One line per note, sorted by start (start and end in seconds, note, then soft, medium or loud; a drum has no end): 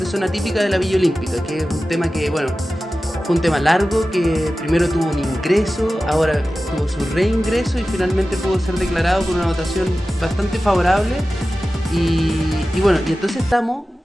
0.00 2.77 C3 medium
0.00 2.77 G3 medium
0.00 6.30 A3 medium
0.00 2.77 F4 medium
0.00 riser medium
0.05 0.12 F2 medium
0.05 0.09 F4 loud
0.05 0.14 F4 medium
0.05 closed hi-hat medium
0.16 0.25 D4 medium
0.16 0.22 G4 medium
0.16 0.25 G4 medium
0.16 0.25 A4 medium
0.16 0.25 D5 medium
0.16 closed hi-hat medium
0.27 0.34 F2 medium
0.27 0.31 F4 medium
0.27 0.36 F4 medium
0.27 closed hi-hat medium
0.38 0.45 F2 medium
0.38 0.47 D4 medium
0.38 0.42 G4 medium
0.38 0.47 G4 medium
0.38 0.47 A4 medium
0.38 0.47 D5 medium
0.38 open hi-hat loud
0.49 0.56 F2 medium
0.49 0.56 F4 loud
0.49 0.58 F4 medium
0.49 closed hi-hat medium
0.60 0.63 C4 medium
0.60 0.69 F4 medium
0.60 closed hi-hat medium
0.71 0.78 F2 medium
0.71 0.80 D4 medium
0.71 0.75 F4 loud
0.71 0.80 G4 medium
0.71 0.80 A4 medium
0.71 0.80 D5 medium
0.71 closed hi-hat medium
0.82 0.89 F2 loud
0.82 0.92 F4 medium
0.82 0.89 G4 medium
0.82 open hi-hat medium
0.82 high conga medium
0.93 1.00 F2 medium
0.93 0.98 F4 medium
0.93 1.03 F4 medium
0.93 closed hi-hat medium
1.04 1.09 G4 medium
1.04 1.14 G4 medium
1.04 1.14 A4 medium
1.04 1.14 C5 medium
1.04 1.14 G5 loud
1.04 closed hi-hat medium
1.15 1.22 F2 medium
1.15 1.22 F4 loud
1.15 1.25 C5 medium
1.15 closed hi-hat soft
1.26 1.33 F2 loud
1.26 1.29 C4 medium
1.26 1.36 C5 medium
1.26 open hi-hat loud
1.37 1.44 F2 medium
1.37 1.42 F4 loud
1.37 1.47 F4 medium
1.37 1.47 A4 medium
1.37 1.47 C5 medium
1.37 1.47 F5 medium
1.37 closed hi-hat soft
1.48 1.55 G4 medium
1.48 1.58 C5 medium
1.48 closed hi-hat medium
1.59 1.66 F2 medium
1.59 1.64 F4 medium
1.59 1.69 C5 medium
1.59 closed hi-hat medium
1.70 1.77 F2 medium
1.70 1.75 G4 medium
1.70 1.80 G4 medium
1.70 1.80 A4 medium
1.70 1.80 C5 medium
1.70 1.80 G5 medium
1.70 open hi-hat loud
1.70 high conga medium
1.82 1.88 F2 medium
1.82 1.88 F4 loud
1.82 1.91 C5 medium
1.82 closed hi-hat soft
1.93 1.95 C4 medium
1.93 2.02 E4 medium
1.93 2.02 A4 medium
1.93 2.02 C5 medium
1.93 2.02 E5 medium
1.93 closed hi-hat medium
2.04 2.10 F2 medium
2.04 2.08 F4 loud
2.04 2.13 C5 medium
2.04 closed hi-hat medium
2.15 2.21 F2 loud
2.15 2.24 E4 medium
2.15 2.21 G4 medium
2.15 2.24 A4 medium
2.15 2.24 C5 medium
2.15 2.24 E5 medium
2.15 open hi-hat loud
2.15 high conga medium
2.26 2.32 F2 medium
2.26 2.30 F4 medium
2.26 2.35 C5 medium
2.26 closed hi-hat medium
2.37 2.41 G4 medium
2.37 2.46 C5 medium
2.37 closed hi-hat medium
2.48 2.54 F2 medium
2.48 2.57 E4 medium
2.48 2.54 F4 loud
2.48 2.57 A4 medium
2.48 2.57 C5 medium
2.48 2.57 E5 medium
2.48 closed hi-hat soft
2.59 2.65 F2 medium
2.59 2.61 C4 medium
2.59 2.68 C5 medium
2.59 open hi-hat loud
2.70 2.77 F2 medium
2.70 2.74 F4 loud
2.70 2.79 C5 medium
2.70 closed hi-hat medium
2.81 6.30 D3 medium
2.81 6.30 F3 medium
2.81 6.30 E4 medium
2.81 2.87 F4 medium
2.81 2.90 A4 medium
2.81 2.90 E5 medium
2.81 2.90 F5 medium
2.81 2.90 A5 loud
2.81 closed hi-hat medium
2.92 2.99 D2 medium
2.92 2.96 E4 medium
2.92 3.01 D5 medium
2.92 closed hi-hat soft
3.03 3.10 D2 loud
3.03 3.07 F4 medium
3.03 3.12 D5 medium
3.03 open hi-hat loud
3.14 3.21 D2 medium
3.14 3.20 E4 loud
3.14 3.23 G4 medium
3.14 3.23 D5 medium
3.14 3.23 E5 medium
3.14 3.23 G5 medium
3.14 closed hi-hat soft
3.25 3.28 D4 medium
3.25 3.34 D5 medium
3.25 closed hi-hat medium
3.36 3.43 D2 medium
3.36 3.40 E4 loud
3.36 3.45 D5 medium
3.36 closed hi-hat soft
3.47 3.54 D2 loud
3.47 3.53 F4 medium
3.47 3.56 A4 medium
3.47 3.56 E5 medium
3.47 3.56 F5 medium
3.47 3.56 A5 medium
3.47 open hi-hat loud
3.47 high conga medium
3.58 3.65 D2 medium
3.58 3.62 E4 medium
3.58 3.67 D5 medium
3.58 closed hi-hat soft
3.69 3.78 F4 medium
3.69 3.73 F4 medium
3.69 3.78 A4 medium
3.69 3.78 D5 medium
3.69 3.78 F5 medium
3.69 closed hi-hat medium
3.80 3.87 D2 medium
3.80 3.86 E4 loud
3.80 3.89 D5 medium
3.80 closed hi-hat soft
3.91 3.98 D2 loud
3.91 3.94 D4 medium
3.91 4.00 F4 medium
3.91 4.00 A4 medium
3.91 4.00 D5 medium
3.91 4.00 F5 medium
3.91 open hi-hat loud
4.02 4.09 D2 medium
4.02 4.06 E4 loud
4.02 4.11 D5 medium
4.02 closed hi-hat soft
4.13 4.19 F4 medium
4.13 4.22 D5 medium
4.13 closed hi-hat medium
4.24 4.31 D2 medium
4.24 4.28 E4 medium
4.24 4.33 F4 medium
4.24 4.33 A4 medium
4.24 4.33 D5 medium
4.24 4.33 F5 medium
4.24 closed hi-hat soft
4.35 4.42 D2 loud
4.35 4.39 F4 medium
4.35 4.44 D5 medium
4.35 open hi-hat loud
4.35 high conga medium
4.46 4.53 D2 medium
4.46 4.53 E4 loud
4.46 4.55 D5 medium
4.46 closed hi-hat medium
4.57 4.60 D4 medium
4.57 4.66 A4 medium
4.57 4.66 E5 medium
4.57 4.66 F5 medium
4.57 4.66 A5 loud
4.57 closed hi-hat medium
4.68 4.75 D2 medium
4.68 4.73 E4 loud
4.68 4.78 D5 medium
4.68 closed hi-hat soft
4.79 4.86 D2 loud
4.79 4.86 F4 medium
4.79 4.89 D5 medium
4.79 open hi-hat loud
4.90 4.97 D2 medium
4.90 4.95 E4 medium
4.90 4.99 G4 medium
4.90 4.99 D5 medium
4.90 4.99 E5 medium
4.90 4.99 G5 medium
4.90 closed hi-hat soft
5.01 5.06 F4 medium
5.01 5.11 D5 medium
5.01 closed hi-hat medium
5.12 5.19 D2 medium
5.12 5.19 E4 loud
5.12 5.22 D5 medium
5.12 closed hi-hat soft
5.23 5.30 D2 loud
5.23 5.26 D4 medium
5.23 5.33 A4 medium
5.23 5.33 E5 medium
5.23 5.33 F5 medium
5.23 5.33 A5 medium
5.23 open hi-hat loud
5.23 high conga medium
5.34 5.41 D2 medium
5.34 5.39 E4 loud
5.34 5.44 D5 medium
5.34 closed hi-hat soft
5.46 5.52 F4 medium
5.46 5.55 G4 medium
5.46 5.55 D5 medium
5.46 5.55 E5 medium
5.46 5.55 G5 medium
5.46 closed hi-hat medium
5.56 5.63 D2 medium
5.56 5.61 E4 medium
5.56 5.66 D5 medium
5.56 closed hi-hat soft
5.68 5.74 D2 loud
5.68 5.74 F4 loud
5.68 5.77 F4 medium
5.68 5.77 A4 medium
5.68 5.77 D5 medium
5.68 5.77 F5 medium
5.68 open hi-hat loud
5.68 high conga medium
5.79 5.85 D2 medium
5.79 5.83 E4 medium
5.79 5.88 D5 medium
5.79 closed hi-hat soft
5.90 5.99 D5 medium
5.90 5.94 E5 medium
5.90 closed hi-hat medium
6.01 6.07 D2 medium
6.01 6.10 D4 medium
6.01 6.05 F4 medium
6.01 6.10 F4 medium
6.01 6.10 A4 medium
6.01 6.10 D5 loud
6.01 closed hi-hat soft
6.12 6.18 D2 loud
6.12 6.16 D4 loud
6.12 6.21 D5 medium
6.12 open hi-hat loud
6.23 6.29 D2 medium
6.23 6.29 E4 loud
6.23 6.32 D5 medium
6.23 closed hi-hat medium
6.34 9.83 E3 medium
6.34 9.83 G3 medium
6.34 9.83 C4 medium
6.34 6.36 C4 medium
6.34 12.91 G4 medium
6.34 6.43 G4 medium
6.34 6.43 C5 medium
6.34 6.43 E5 medium
6.34 6.43 G5 loud
6.34 kick loud
6.34 closed hi-hat medium
6.45 6.51 C2 medium
6.45 6.49 E4 loud
6.45 6.54 C5 medium
6.45 closed hi-hat soft
6.56 6.63 C2 loud
6.56 6.62 G4 medium
6.56 6.65 C5 medium
6.56 open hi-hat loud
6.67 6.74 C2 medium
6.67 6.71 E4 medium
6.67 6.76 E4 medium
6.67 6.76 G4 medium
6.67 6.76 C5 medium
6.67 6.76 E5 medium
6.67 closed hi-hat soft
6.78 6.82 G4 medium
6.78 6.87 C5 medium
6.78 kick loud
6.78 closed hi-hat medium
6.89 6.96 C2 medium
6.89 6.95 E4 loud
6.89 6.98 C5 medium
6.89 closed hi-hat soft
7.00 7.07 C2 loud
7.00 7.02 C4 medium
7.00 7.09 G4 medium
7.00 7.09 C5 medium
7.00 7.09 E5 medium
7.00 7.09 G5 medium
7.00 open hi-hat loud
7.00 high conga medium
7.11 7.18 C2 medium
7.11 7.15 E4 loud
7.11 7.20 C5 medium
7.11 closed hi-hat medium
7.22 7.31 E4 medium
7.22 7.31 G4 medium
7.22 7.28 G4 medium
7.22 7.31 C5 medium
7.22 7.31 E5 medium
7.22 kick loud
7.22 closed hi-hat medium
7.33 7.40 C2 medium
7.33 7.37 E4 medium
7.33 7.42 C5 medium
7.33 closed hi-hat soft
7.44 7.51 C2 loud
7.44 7.53 E4 medium
7.44 7.53 G4 medium
7.44 7.48 G4 medium
7.44 7.53 C5 medium
7.44 7.53 E5 medium
7.44 open hi-hat loud
7.55 7.62 C2 medium
7.55 7.61 E4 loud
7.55 7.64 C5 medium
7.55 closed hi-hat medium
7.66 7.69 C4 medium
7.66 7.75 C5 medium
7.66 kick loud
7.66 closed hi-hat medium
7.77 7.84 C2 medium
7.77 7.86 E4 medium
7.77 7.81 E4 loud
7.77 7.86 G4 medium
7.77 7.86 C5 medium
7.77 7.86 E5 medium
7.77 closed hi-hat soft
7.88 7.95 C2 loud
7.88 7.94 G4 medium
7.88 7.97 C5 medium
7.88 open hi-hat loud
7.88 high conga medium
7.99 8.06 C2 medium
7.99 8.03 E4 medium
7.99 8.08 C5 medium
7.99 closed hi-hat medium
8.10 8.19 G4 medium
8.10 8.14 G4 medium
8.10 8.19 C5 medium
8.10 8.19 E5 medium
8.10 8.19 G5 loud
8.10 kick loud
8.10 closed hi-hat medium
8.21 8.28 C2 medium
8.21 8.28 E4 loud
8.21 8.30 C5 medium
8.21 closed hi-hat soft
8.32 8.39 C2 loud
8.32 8.35 C4 medium
8.32 8.41 C5 medium
8.32 open hi-hat loud
8.43 8.50 C2 medium
8.43 8.52 E4 medium
8.43 8.48 E4 loud
8.43 8.53 G4 medium
8.43 8.52 C5 medium
8.43 8.52 E5 loud
8.43 closed hi-hat soft
8.54 8.61 G4 medium
8.54 8.64 C5 medium
8.54 kick loud
8.54 closed hi-hat medium
8.65 8.72 C2 medium
8.65 8.70 E4 medium
8.65 8.75 C5 medium
8.65 closed hi-hat soft
8.76 8.83 C2 loud
8.76 8.81 G4 medium
8.76 8.86 G4 medium
8.76 8.86 C5 medium
8.76 8.86 E5 medium
8.76 8.86 G5 medium
8.76 open hi-hat loud
8.76 high conga medium
8.87 8.94 C2 medium
8.87 8.94 E4 loud
8.87 8.97 C5 medium
8.87 closed hi-hat medium
8.98 9.01 C4 medium
8.98 9.08 E4 medium
8.98 9.08 G4 medium
8.98 9.08 C5 medium
8.98 9.08 E5 medium
8.98 kick loud
8.98 closed hi-hat medium
9.09 9.16 C2 medium
9.09 9.14 E4 loud
9.09 9.19 C5 medium
9.09 closed hi-hat medium
9.20 9.27 C2 loud
9.20 9.30 E4 medium
9.20 9.30 G4 medium
9.20 9.27 G4 medium
9.20 9.30 C5 medium
9.20 9.30 E5 medium
9.20 open hi-hat loud
9.20 high conga medium
9.31 9.38 C2 medium
9.31 9.36 E4 medium
9.31 9.41 C5 medium
9.31 closed hi-hat medium
9.42 9.47 G4 medium
9.42 9.52 C5 medium
9.42 kick loud
9.42 closed hi-hat medium
9.53 9.60 C2 medium
9.53 9.63 E4 medium
9.53 9.60 E4 loud
9.53 9.63 G4 medium
9.53 9.63 C5 medium
9.53 9.63 E5 loud
9.53 closed hi-hat medium
9.64 9.71 C2 loud
9.64 9.67 C4 medium
9.64 9.74 C5 medium
9.64 open hi-hat loud
9.75 9.82 C2 medium
9.75 9.80 E4 loud
9.75 9.85 C5 medium
9.75 closed hi-hat medium
9.86 12.92 D3 medium
9.86 12.92 A3 medium
9.86 12.92 A#3 medium
9.86 9.96 A4 medium
9.86 9.93 A4 medium
9.86 9.96 A#4 medium
9.86 9.96 D5 medium
9.86 9.96 A5 loud
9.86 kick loud
9.86 closed hi-hat medium
9.97 10.04 G2 medium
9.97 10.02 G4 medium
9.97 10.07 D5 medium
9.97 closed hi-hat medium
10.08 10.15 G2 loud
10.08 10.13 A4 medium
10.08 10.18 D5 medium
10.08 kick loud
10.08 open hi-hat loud
10.19 10.26 G2 medium
10.19 10.29 G4 medium
10.19 10.26 G4 loud
10.19 10.29 A#4 medium
10.19 10.29 D5 medium
10.19 10.29 G5 loud
10.19 closed hi-hat medium
10.31 10.33 D4 medium
10.31 10.40 D5 medium
10.31 kick loud
10.31 closed hi-hat medium
10.42 10.48 G2 medium
10.42 10.46 G4 loud
10.42 10.51 D5 medium
10.42 closed hi-hat medium
10.53 10.60 G2 loud
10.53 10.62 A4 medium
10.53 10.59 A4 medium
10.53 10.62 A#4 medium
10.53 10.62 D5 medium
10.53 10.62 A5 medium
10.53 kick loud
10.53 open hi-hat loud
10.53 high conga medium
10.64 10.71 G2 medium
10.64 10.68 G4 medium
10.64 10.73 D5 medium
10.64 closed hi-hat medium
10.75 10.84 F4 medium
10.75 10.79 A4 medium
10.75 10.84 A#4 medium
10.75 10.84 D5 medium
10.75 10.84 F5 medium
10.75 kick loud
10.75 closed hi-hat medium
10.86 10.93 G2 medium
10.86 10.92 G4 loud
10.86 10.95 D5 medium
10.86 closed hi-hat medium
10.97 11.04 G2 loud
10.97 11.00 D4 medium
10.97 11.06 F4 medium
10.97 11.06 A#4 medium
10.97 11.06 D5 medium
10.97 11.06 F5 medium
10.97 kick loud
10.97 open hi-hat loud
11.08 11.15 G2 medium
11.08 11.12 G4 loud
11.08 11.17 D5 medium
11.08 closed hi-hat medium
11.19 11.25 A4 medium
11.19 11.28 D5 medium
11.19 kick loud
11.19 closed hi-hat medium
11.30 11.37 G2 medium
11.30 11.39 F4 medium
11.30 11.34 G4 medium
11.30 11.39 A#4 medium
11.30 11.39 D5 medium
11.30 11.39 F5 medium
11.30 closed hi-hat medium
11.41 11.48 G2 loud
11.41 11.45 A4 medium
11.41 11.50 D5 medium
11.41 kick loud
11.41 open hi-hat loud
11.41 high conga medium
11.52 11.59 G2 medium
11.52 11.58 G4 loud
11.52 11.61 D5 medium
11.52 closed hi-hat medium
11.63 11.72 D4 medium
11.63 11.66 D4 medium
11.63 11.72 A4 medium
11.63 11.72 A#4 medium
11.63 11.72 D5 loud
11.63 kick loud
11.63 closed hi-hat medium
11.74 11.81 G2 medium
11.74 11.83 G4 medium
11.74 11.78 G4 loud
11.74 kick medium
11.74 closed hi-hat medium
11.85 11.92 G2 loud
11.85 11.94 G4 medium
11.85 11.92 A4 medium
11.85 kick loud
11.85 open hi-hat loud
11.96 12.03 G2 medium
11.96 12.05 C4 medium
11.96 12.05 G4 medium
11.96 12.00 G4 medium
11.96 12.05 A4 medium
11.96 12.05 C5 loud
11.96 kick loud
11.96 closed hi-hat medium
12.07 12.16 G4 medium
12.07 12.11 A4 medium
12.07 kick loud
12.07 closed hi-hat medium
12.18 12.25 G2 medium
12.18 12.27 G4 medium
12.18 12.25 G4 loud
12.18 kick medium
12.18 closed hi-hat medium
12.29 12.36 G2 loud
12.29 12.38 D4 medium
12.29 12.32 D4 medium
12.29 12.38 A4 medium
12.29 12.38 A#4 medium
12.29 12.38 D5 medium
12.29 kick loud
12.29 open hi-hat loud
12.29 high conga medium
12.40 12.47 G2 medium
12.40 12.49 G4 medium
12.40 12.45 G4 loud
12.40 kick medium
12.40 closed hi-hat medium
12.51 12.61 F4 medium
12.51 12.58 A4 medium
12.51 12.61 A#4 medium
12.51 12.61 D5 medium
12.51 12.60 F5 medium
12.51 kick loud
12.51 closed hi-hat medium
12.62 12.69 G2 medium
12.62 12.67 G4 medium
12.62 12.72 G4 medium
12.62 kick loud
12.62 closed hi-hat medium
12.73 12.80 G2 loud
12.73 12.83 G4 medium
12.73 12.78 A4 medium
12.73 12.83 A#4 medium
12.73 12.83 D5 medium
12.73 12.83 G5 medium
12.73 kick loud
12.73 open hi-hat loud
12.73 high conga medium
12.84 12.91 G1 medium
12.84 12.91 G4 loud
12.84 12.94 G4 medium
12.84 kick medium
12.84 closed hi-hat medium
12.95 snare medium
13.06 snare medium
13.29 snare medium
13.40 13.42 C4 medium
13.40 13.49 F4 medium
13.40 13.49 A4 medium
13.40 13.49 C5 medium
13.40 13.49 F5 loud
13.40 kick loud
13.40 closed hi-hat medium
13.40 crash loud
13.40 impact medium
13.40 cabasa medium